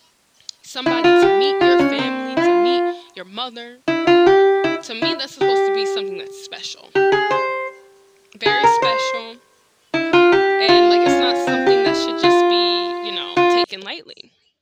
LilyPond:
\new Staff \with { instrumentName = "Resonator guitar played with a steel bar" } { \time 2/4 \key f \minor \tempo 4 = 80 r4 e'16 f'16 g'8 | f'16 des'16 c'8 f'8. r16 | r4 e'16 f'16 g'8 | e'8 e'8 g'8. r16 |
r4 g'16 aes'16 c''8 | r4 aes'16 bes'16 c''8 | r4 e'16 f'16 g'8 | f'8 des'8 c'16 g'16 e'8 |
\key f \phrygian f'4. f'8 | }